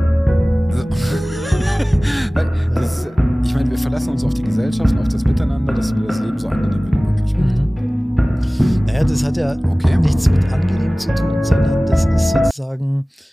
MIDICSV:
0, 0, Header, 1, 6, 480
1, 0, Start_track
1, 0, Tempo, 833333
1, 151, Time_signature, 4, 2, 24, 8
1, 7205, End_track
2, 0, Start_track
2, 0, Title_t, "Synth keys"
2, 0, Program_c, 0, 88
2, 0, Note_on_c, 0, 73, 89
2, 162, Note_on_c, 0, 71, 80
2, 166, Note_off_c, 0, 73, 0
2, 644, Note_on_c, 0, 68, 70
2, 651, Note_off_c, 0, 71, 0
2, 1095, Note_off_c, 0, 68, 0
2, 6385, Note_on_c, 0, 73, 95
2, 6866, Note_on_c, 0, 76, 102
2, 6882, Note_off_c, 0, 73, 0
2, 7112, Note_off_c, 0, 76, 0
2, 7118, Note_on_c, 0, 76, 105
2, 7205, Note_off_c, 0, 76, 0
2, 7205, End_track
3, 0, Start_track
3, 0, Title_t, "Analog synth pad"
3, 0, Program_c, 1, 89
3, 5906, Note_on_c, 1, 54, 77
3, 5906, Note_on_c, 1, 69, 80
3, 5908, Note_on_c, 1, 64, 72
3, 7205, Note_off_c, 1, 54, 0
3, 7205, Note_off_c, 1, 64, 0
3, 7205, Note_off_c, 1, 69, 0
3, 7205, End_track
4, 0, Start_track
4, 0, Title_t, "Nylon-string guitar"
4, 0, Program_c, 2, 24
4, 0, Note_on_c, 2, 42, 77
4, 0, Note_on_c, 2, 52, 61
4, 0, Note_on_c, 2, 57, 57
4, 0, Note_on_c, 2, 61, 62
4, 154, Note_off_c, 2, 42, 0
4, 154, Note_off_c, 2, 52, 0
4, 157, Note_on_c, 2, 52, 77
4, 159, Note_on_c, 2, 66, 67
4, 200, Note_off_c, 2, 61, 0
4, 202, Note_off_c, 2, 57, 0
4, 397, Note_on_c, 2, 56, 59
4, 634, Note_on_c, 2, 63, 55
4, 870, Note_off_c, 2, 66, 0
4, 872, Note_on_c, 2, 66, 64
4, 1106, Note_off_c, 2, 56, 0
4, 1113, Note_on_c, 2, 56, 60
4, 1346, Note_off_c, 2, 63, 0
4, 1353, Note_on_c, 2, 63, 58
4, 1585, Note_off_c, 2, 66, 0
4, 1587, Note_on_c, 2, 64, 65
4, 1711, Note_off_c, 2, 64, 0
4, 1711, Note_on_c, 2, 66, 60
4, 1832, Note_on_c, 2, 47, 77
4, 1879, Note_off_c, 2, 66, 0
4, 1880, Note_off_c, 2, 56, 0
4, 1880, Note_off_c, 2, 63, 0
4, 2062, Note_off_c, 2, 47, 0
4, 2069, Note_on_c, 2, 47, 69
4, 2072, Note_on_c, 2, 61, 66
4, 2173, Note_off_c, 2, 52, 0
4, 2309, Note_on_c, 2, 52, 64
4, 2552, Note_on_c, 2, 57, 65
4, 2785, Note_off_c, 2, 61, 0
4, 2792, Note_on_c, 2, 61, 64
4, 3026, Note_off_c, 2, 52, 0
4, 3033, Note_on_c, 2, 52, 65
4, 3267, Note_off_c, 2, 57, 0
4, 3274, Note_on_c, 2, 57, 55
4, 3508, Note_off_c, 2, 61, 0
4, 3515, Note_on_c, 2, 61, 64
4, 3742, Note_off_c, 2, 57, 0
4, 3749, Note_on_c, 2, 57, 52
4, 3990, Note_off_c, 2, 47, 0
4, 3993, Note_off_c, 2, 61, 0
4, 3995, Note_on_c, 2, 44, 79
4, 3998, Note_on_c, 2, 63, 61
4, 4038, Note_off_c, 2, 57, 0
4, 4040, Note_off_c, 2, 52, 0
4, 4240, Note_on_c, 2, 54, 55
4, 4476, Note_on_c, 2, 59, 62
4, 4710, Note_off_c, 2, 63, 0
4, 4717, Note_on_c, 2, 63, 63
4, 4958, Note_off_c, 2, 54, 0
4, 4960, Note_on_c, 2, 54, 57
4, 5193, Note_off_c, 2, 59, 0
4, 5200, Note_on_c, 2, 59, 50
4, 5433, Note_off_c, 2, 63, 0
4, 5441, Note_on_c, 2, 63, 57
4, 5669, Note_off_c, 2, 59, 0
4, 5676, Note_on_c, 2, 59, 59
4, 5912, Note_off_c, 2, 44, 0
4, 5916, Note_on_c, 2, 42, 82
4, 5961, Note_off_c, 2, 59, 0
4, 5963, Note_off_c, 2, 63, 0
4, 6155, Note_on_c, 2, 57, 58
4, 6391, Note_on_c, 2, 61, 75
4, 6623, Note_off_c, 2, 57, 0
4, 6630, Note_on_c, 2, 57, 59
4, 6865, Note_off_c, 2, 54, 0
4, 6867, Note_on_c, 2, 52, 64
4, 7104, Note_off_c, 2, 61, 0
4, 7110, Note_on_c, 2, 61, 66
4, 7205, Note_off_c, 2, 42, 0
4, 7205, Note_off_c, 2, 52, 0
4, 7205, Note_off_c, 2, 57, 0
4, 7205, Note_off_c, 2, 61, 0
4, 7205, End_track
5, 0, Start_track
5, 0, Title_t, "Fingered electric bass"
5, 0, Program_c, 3, 33
5, 0, Note_on_c, 3, 27, 77
5, 104, Note_off_c, 3, 27, 0
5, 154, Note_on_c, 3, 28, 89
5, 441, Note_off_c, 3, 28, 0
5, 515, Note_on_c, 3, 30, 82
5, 802, Note_off_c, 3, 30, 0
5, 875, Note_on_c, 3, 32, 79
5, 1066, Note_off_c, 3, 32, 0
5, 1110, Note_on_c, 3, 30, 92
5, 1303, Note_off_c, 3, 30, 0
5, 1348, Note_on_c, 3, 28, 82
5, 1733, Note_off_c, 3, 28, 0
5, 1832, Note_on_c, 3, 35, 78
5, 2312, Note_off_c, 3, 35, 0
5, 2425, Note_on_c, 3, 33, 87
5, 2715, Note_off_c, 3, 33, 0
5, 2791, Note_on_c, 3, 35, 75
5, 2983, Note_off_c, 3, 35, 0
5, 3029, Note_on_c, 3, 37, 89
5, 3222, Note_off_c, 3, 37, 0
5, 3269, Note_on_c, 3, 33, 90
5, 3654, Note_off_c, 3, 33, 0
5, 3749, Note_on_c, 3, 31, 77
5, 3942, Note_off_c, 3, 31, 0
5, 3993, Note_on_c, 3, 32, 102
5, 4280, Note_off_c, 3, 32, 0
5, 4351, Note_on_c, 3, 33, 81
5, 4638, Note_off_c, 3, 33, 0
5, 4714, Note_on_c, 3, 35, 79
5, 4905, Note_off_c, 3, 35, 0
5, 4954, Note_on_c, 3, 32, 79
5, 5144, Note_off_c, 3, 32, 0
5, 5194, Note_on_c, 3, 30, 83
5, 5577, Note_off_c, 3, 30, 0
5, 5668, Note_on_c, 3, 29, 72
5, 5861, Note_off_c, 3, 29, 0
5, 5910, Note_on_c, 3, 30, 113
5, 6294, Note_off_c, 3, 30, 0
5, 6386, Note_on_c, 3, 33, 105
5, 6579, Note_off_c, 3, 33, 0
5, 6632, Note_on_c, 3, 30, 83
5, 6823, Note_off_c, 3, 30, 0
5, 6870, Note_on_c, 3, 28, 101
5, 7062, Note_off_c, 3, 28, 0
5, 7105, Note_on_c, 3, 32, 88
5, 7205, Note_off_c, 3, 32, 0
5, 7205, End_track
6, 0, Start_track
6, 0, Title_t, "Drums"
6, 154, Note_on_c, 9, 36, 91
6, 155, Note_on_c, 9, 42, 58
6, 212, Note_off_c, 9, 36, 0
6, 213, Note_off_c, 9, 42, 0
6, 399, Note_on_c, 9, 42, 52
6, 456, Note_off_c, 9, 42, 0
6, 638, Note_on_c, 9, 42, 68
6, 695, Note_off_c, 9, 42, 0
6, 865, Note_on_c, 9, 42, 46
6, 875, Note_on_c, 9, 36, 88
6, 923, Note_off_c, 9, 42, 0
6, 932, Note_off_c, 9, 36, 0
6, 1112, Note_on_c, 9, 36, 83
6, 1112, Note_on_c, 9, 42, 63
6, 1169, Note_off_c, 9, 36, 0
6, 1169, Note_off_c, 9, 42, 0
6, 1354, Note_on_c, 9, 42, 47
6, 1361, Note_on_c, 9, 37, 99
6, 1412, Note_off_c, 9, 42, 0
6, 1419, Note_off_c, 9, 37, 0
6, 1593, Note_on_c, 9, 37, 94
6, 1599, Note_on_c, 9, 42, 63
6, 1651, Note_off_c, 9, 37, 0
6, 1656, Note_off_c, 9, 42, 0
6, 1828, Note_on_c, 9, 42, 56
6, 1831, Note_on_c, 9, 36, 102
6, 1839, Note_on_c, 9, 37, 73
6, 1886, Note_off_c, 9, 42, 0
6, 1889, Note_off_c, 9, 36, 0
6, 1896, Note_off_c, 9, 37, 0
6, 2073, Note_on_c, 9, 42, 60
6, 2073, Note_on_c, 9, 82, 67
6, 2130, Note_off_c, 9, 42, 0
6, 2130, Note_off_c, 9, 82, 0
6, 2189, Note_on_c, 9, 82, 45
6, 2247, Note_off_c, 9, 82, 0
6, 2315, Note_on_c, 9, 42, 56
6, 2315, Note_on_c, 9, 82, 54
6, 2373, Note_off_c, 9, 42, 0
6, 2373, Note_off_c, 9, 82, 0
6, 2433, Note_on_c, 9, 82, 39
6, 2491, Note_off_c, 9, 82, 0
6, 2554, Note_on_c, 9, 42, 67
6, 2554, Note_on_c, 9, 82, 70
6, 2611, Note_off_c, 9, 42, 0
6, 2611, Note_off_c, 9, 82, 0
6, 2668, Note_on_c, 9, 82, 39
6, 2725, Note_off_c, 9, 82, 0
6, 2782, Note_on_c, 9, 42, 49
6, 2782, Note_on_c, 9, 82, 46
6, 2791, Note_on_c, 9, 36, 84
6, 2794, Note_on_c, 9, 37, 84
6, 2840, Note_off_c, 9, 42, 0
6, 2840, Note_off_c, 9, 82, 0
6, 2849, Note_off_c, 9, 36, 0
6, 2851, Note_off_c, 9, 37, 0
6, 2911, Note_on_c, 9, 82, 53
6, 2968, Note_off_c, 9, 82, 0
6, 3029, Note_on_c, 9, 36, 86
6, 3031, Note_on_c, 9, 42, 65
6, 3031, Note_on_c, 9, 82, 65
6, 3086, Note_off_c, 9, 36, 0
6, 3088, Note_off_c, 9, 42, 0
6, 3088, Note_off_c, 9, 82, 0
6, 3154, Note_on_c, 9, 82, 49
6, 3211, Note_off_c, 9, 82, 0
6, 3270, Note_on_c, 9, 42, 49
6, 3270, Note_on_c, 9, 82, 48
6, 3277, Note_on_c, 9, 37, 90
6, 3328, Note_off_c, 9, 42, 0
6, 3328, Note_off_c, 9, 82, 0
6, 3335, Note_off_c, 9, 37, 0
6, 3384, Note_on_c, 9, 82, 49
6, 3441, Note_off_c, 9, 82, 0
6, 3510, Note_on_c, 9, 37, 93
6, 3515, Note_on_c, 9, 42, 66
6, 3515, Note_on_c, 9, 82, 62
6, 3567, Note_off_c, 9, 37, 0
6, 3573, Note_off_c, 9, 42, 0
6, 3573, Note_off_c, 9, 82, 0
6, 3631, Note_on_c, 9, 82, 46
6, 3688, Note_off_c, 9, 82, 0
6, 3744, Note_on_c, 9, 42, 60
6, 3744, Note_on_c, 9, 82, 56
6, 3755, Note_on_c, 9, 37, 79
6, 3802, Note_off_c, 9, 42, 0
6, 3802, Note_off_c, 9, 82, 0
6, 3812, Note_off_c, 9, 37, 0
6, 3873, Note_on_c, 9, 82, 48
6, 3931, Note_off_c, 9, 82, 0
6, 3991, Note_on_c, 9, 36, 90
6, 3991, Note_on_c, 9, 42, 61
6, 3991, Note_on_c, 9, 82, 66
6, 4048, Note_off_c, 9, 36, 0
6, 4048, Note_off_c, 9, 42, 0
6, 4048, Note_off_c, 9, 82, 0
6, 4106, Note_on_c, 9, 82, 48
6, 4164, Note_off_c, 9, 82, 0
6, 4230, Note_on_c, 9, 42, 59
6, 4230, Note_on_c, 9, 82, 57
6, 4288, Note_off_c, 9, 42, 0
6, 4288, Note_off_c, 9, 82, 0
6, 4352, Note_on_c, 9, 82, 39
6, 4410, Note_off_c, 9, 82, 0
6, 4472, Note_on_c, 9, 42, 63
6, 4472, Note_on_c, 9, 82, 66
6, 4530, Note_off_c, 9, 42, 0
6, 4530, Note_off_c, 9, 82, 0
6, 4591, Note_on_c, 9, 82, 44
6, 4648, Note_off_c, 9, 82, 0
6, 4704, Note_on_c, 9, 42, 47
6, 4704, Note_on_c, 9, 82, 44
6, 4714, Note_on_c, 9, 36, 90
6, 4716, Note_on_c, 9, 37, 88
6, 4762, Note_off_c, 9, 42, 0
6, 4762, Note_off_c, 9, 82, 0
6, 4771, Note_off_c, 9, 36, 0
6, 4773, Note_off_c, 9, 37, 0
6, 4836, Note_on_c, 9, 82, 51
6, 4893, Note_off_c, 9, 82, 0
6, 4952, Note_on_c, 9, 36, 74
6, 4957, Note_on_c, 9, 38, 52
6, 5009, Note_off_c, 9, 36, 0
6, 5014, Note_off_c, 9, 38, 0
6, 5192, Note_on_c, 9, 48, 65
6, 5249, Note_off_c, 9, 48, 0
6, 5553, Note_on_c, 9, 45, 65
6, 5611, Note_off_c, 9, 45, 0
6, 5669, Note_on_c, 9, 43, 92
6, 5727, Note_off_c, 9, 43, 0
6, 5791, Note_on_c, 9, 43, 76
6, 5849, Note_off_c, 9, 43, 0
6, 5911, Note_on_c, 9, 36, 104
6, 5912, Note_on_c, 9, 49, 93
6, 5969, Note_off_c, 9, 36, 0
6, 5969, Note_off_c, 9, 49, 0
6, 6030, Note_on_c, 9, 82, 59
6, 6087, Note_off_c, 9, 82, 0
6, 6153, Note_on_c, 9, 42, 60
6, 6153, Note_on_c, 9, 82, 59
6, 6211, Note_off_c, 9, 42, 0
6, 6211, Note_off_c, 9, 82, 0
6, 6275, Note_on_c, 9, 82, 42
6, 6332, Note_off_c, 9, 82, 0
6, 6389, Note_on_c, 9, 42, 73
6, 6389, Note_on_c, 9, 82, 68
6, 6447, Note_off_c, 9, 42, 0
6, 6447, Note_off_c, 9, 82, 0
6, 6510, Note_on_c, 9, 82, 48
6, 6567, Note_off_c, 9, 82, 0
6, 6624, Note_on_c, 9, 42, 49
6, 6624, Note_on_c, 9, 82, 50
6, 6632, Note_on_c, 9, 36, 92
6, 6636, Note_on_c, 9, 37, 96
6, 6681, Note_off_c, 9, 42, 0
6, 6681, Note_off_c, 9, 82, 0
6, 6689, Note_off_c, 9, 36, 0
6, 6693, Note_off_c, 9, 37, 0
6, 6755, Note_on_c, 9, 82, 57
6, 6813, Note_off_c, 9, 82, 0
6, 6870, Note_on_c, 9, 36, 85
6, 6872, Note_on_c, 9, 42, 67
6, 6872, Note_on_c, 9, 82, 66
6, 6927, Note_off_c, 9, 36, 0
6, 6930, Note_off_c, 9, 42, 0
6, 6930, Note_off_c, 9, 82, 0
6, 6997, Note_on_c, 9, 82, 49
6, 7055, Note_off_c, 9, 82, 0
6, 7110, Note_on_c, 9, 42, 53
6, 7110, Note_on_c, 9, 82, 58
6, 7117, Note_on_c, 9, 37, 103
6, 7168, Note_off_c, 9, 42, 0
6, 7168, Note_off_c, 9, 82, 0
6, 7174, Note_off_c, 9, 37, 0
6, 7205, End_track
0, 0, End_of_file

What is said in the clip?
Also, ja. das ist, ich meine, wir verlassen uns mhm. auf die Gesellschaft und auf das Miteinander, dass mir das Leben so angenehm wie nur möglich macht. Mhm. Naja, das hat ja okay. nichts mit angenehm zu tun, sondern das ist sozusagen